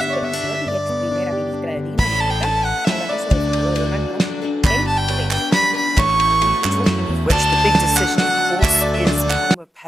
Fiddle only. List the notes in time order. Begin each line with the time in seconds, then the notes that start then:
0.00 E5
0.10 C#5 D5
0.24 E5
0.68 D5
1.99 B5
2.20 A5
2.30 G5
2.43 A5
2.65 F#5
2.85 E5
3.09 D5
4.65 B5
4.87 A5
4.98 G5
5.31 G5
5.53 B5
5.77 B5
5.99 C#6
7.30 A5
7.96 F#5
8.17 F#5
8.61 E5
8.82 D5
8.94 E5
9.05 D5
9.28 F#5